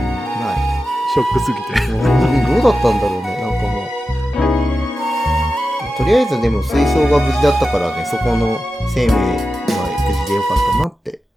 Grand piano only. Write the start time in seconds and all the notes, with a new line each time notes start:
Already playing: B3 C#4 D#4 F#4 G#4
1.99 B3 D#4
2.03 E4 F#4 G#4
4.33 B3 C#4
4.37 D#4 E4
4.42 G#4
6.69 A#3 C#4
6.73 E4 F#4 G#4
9.06 B3 C#4 D#4
9.11 F#4 G#4